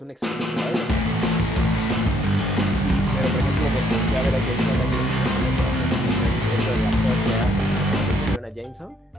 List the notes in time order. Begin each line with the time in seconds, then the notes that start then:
0.22 snare
0.40 snare
0.56 snare
0.74 snare
0.89 A1 A2 E3 A3, kick, crash
1.06 A1 A2 E3 A3
1.22 A1 A2 E3 A3, snare, crash
1.39 A1 A2 E3 A3, kick
1.56 A1 A2 E3 A3, kick, crash
1.73 A1 A2 E3 A3
1.90 F#1 A2 E3 A3, snare, crash
2.06 G1 G2 D3 G3, kick
2.23 G1 G2 D3 G3, crash
2.40 G1 G2 D3 G3
2.56 G1 G2 D3 G3, snare, crash
2.73 G1 G2 D3 G3, kick
2.89 G1 G2 D3 G3, kick, crash
3.06 B1 G2 D3 G3
3.23 E2 G2 D3 G3, snare, crash
3.40 B1 G2 D3 G3, kick
3.56 A1 A2 E3 A3, kick, crash
3.73 A1 A2 E3 A3
3.90 A1 A2 E3 A3, snare, crash
4.08 A1 A2 E3 A3, kick
4.25 A1 A2 E3 A3, kick, crash
4.40 A1 A2 E3 A3
4.58 A1 A2 E3 A3, snare, crash
4.75 C2 C3 G3 C4, kick
4.92 C2 C3 G3 C4, crash
5.09 C2 C3 G3 C4
5.25 C2 C3 G3 C4, snare, crash
5.41 C2 C3 G3 C4, kick
5.57 C2 C3 G3 C4, kick, crash
5.73 E2 C3 G3 C4
5.90 A2 C3 G3 C4, snare, crash
6.06 G1 C3 G3 C4, snare
6.24 A1 A2 E3 A3, kick, crash
6.41 A1 A2 E3 A3
6.58 A1 A2 E3 A3, snare, crash
6.75 A1 A2 E3 A3, kick
6.92 A1 A2 E3 A3, kick, crash
7.08 A1 A2 E3 A3
7.25 A1 A2 E3 A3, snare, crash
7.42 G1 G2 D3 G3, kick
7.59 G1 G2 D3 G3, crash
7.77 G1 G2 D3 G3
7.93 G1 G2 D3 G3, snare, crash
8.10 G1 G2 D3 G3, kick
8.27 G1 G2 D3 G3, kick, crash